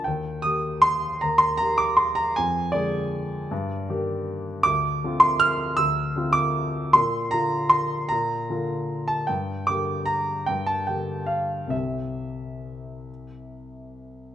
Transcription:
<<
  \new Staff \with { instrumentName = "Grand piano" } { \time 3/4 \key ees \lydian \tempo 4 = 154 g''4 ees'''4 c'''4 | bes''8 c'''8 bes''8 d'''8 c'''8 bes''8 | aes''4 d''2~ | d''2~ d''8 r8 |
\key c \mixolydian d'''4. c'''8 f'''4 | e'''4. d'''4. | c'''4 bes''4 c'''4 | bes''2~ bes''8 a''8 |
g''4 d'''4 bes''4 | g''8 a''8 g''4 f''4 | e''2.~ | e''2 r4 | }
  \new Staff \with { instrumentName = "Grand piano" } { \clef bass \time 3/4 \key ees \lydian ees,4 <ees bes g'>2 | ees,4 <ees bes g'>2 | f,4 <d aes aes'>2 | g,4 <ees bes g'>2 |
\key c \mixolydian d,4 <d c' f'>2 | d,4 <d c' f'>2 | bes,4 <d bes f'>2 | bes,4 <d bes f'>2 |
g,4 <d bes g'>2 | g,4 <d bes g'>2 | <c, c c' g'>2.~ | <c, c c' g'>2. | }
>>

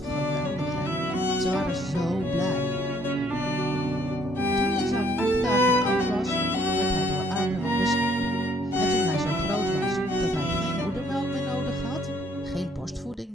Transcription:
<<
  \new Staff \with { instrumentName = "Violin" } { \time 4/4 \key b \minor \tempo 4 = 110 d''8. cis''16 d''8 e''8 fis''8. d''16 cis''8 b'8 | cis''4. cis''8 d''4. r8 | \key fis \phrygian g''8. fis''16 g''8 a''8 b''8. g''16 fis''8 e''8 | fis''4. fis''8 ais''4. r8 |
fis''8. d''16 e''8 fis''8 g''8 fis''8 e''8. d''16 | cis''2. r4 | }
  \new Staff \with { instrumentName = "Viola" } { \time 4/4 \key b \minor d'8. cis'16 d'8 e'8 fis'8. d'16 cis'8 b8 | cis'4. cis'8 d'4. r8 | \key fis \phrygian g'8. fis'16 g'8 a'8 b'8. g'16 fis'8 e'8 | fis'4. fis'8 ais'4. r8 |
fis'8. d'16 e'8 fis'8 g'8 fis'8 e'8. d'16 | cis'2. r4 | }
  \new Staff \with { instrumentName = "Cello" } { \clef bass \time 4/4 \key b \minor d8. cis16 d8 e8 fis8. d16 cis8 b,8 | cis4. cis8 d4. r8 | \key fis \phrygian g8. fis16 g8 a8 b8. g16 fis8 e8 | fis4. fis8 ais4. r8 |
fis8. d16 e8 fis8 g8 fis8 e8. d16 | cis2. r4 | }
  \new Staff \with { instrumentName = "Grand piano" } { \clef bass \time 4/4 \key b \minor b,,16 fis16 fis'16 fis,16 b,,16 fis16 fis'16 fis,16 b,,16 fis16 fis'16 fis,16 b,,16 fis16 fis'16 fis,16 | ais,,16 fis16 fis'16 ais,16 ais,,16 fis16 fis'16 ais,16 b,,16 fis16 fis'16 fis,16 b,,16 fis16 fis'16 fis,16 | \key fis \phrygian e,16 g16 e'16 b,16 e,16 g16 e'16 b,16 b,,16 fis16 d'16 fis,16 b,,16 fis16 d'16 fis,16 | fis,16 fis16 cis'16 cis16 fis,16 fis16 cis'16 cis16 fis,16 fis16 cis'16 cis16 fis,16 fis16 cis'16 cis16 |
fis,16 fis16 e'16 cis16 fis,16 fis16 e'16 cis16 b,,16 fis16 d'16 fis,16 b,,16 fis16 d'16 fis,16 | fis,16 fis16 cis'16 cis16 fis,16 fis16 cis'16 cis16 fis,16 fis16 cis'16 cis16 fis,16 fis16 cis'16 cis16 | }
>>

